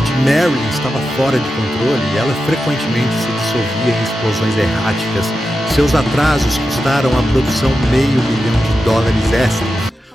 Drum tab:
CC |--------|--------|--------|--------|
RD |--------|--------|--------|--------|
SD |--------|--------|--------|--------|
BD |--------|--------|--------|--------|

CC |x-------|--------|--------|
RD |-xxxxxxx|xxxxxxxx|xxxxxxxx|
SD |o-o-o-o-|o-o-o-o-|o-o-o-o-|
BD |oo-oo---|oo-oo---|oo-oo---|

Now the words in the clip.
de Marilyn estava fora de controle e ela frequentemente se dissolvia em explosões erráticas. Seus atrasos custaram à produção meio milhão de dólares extras.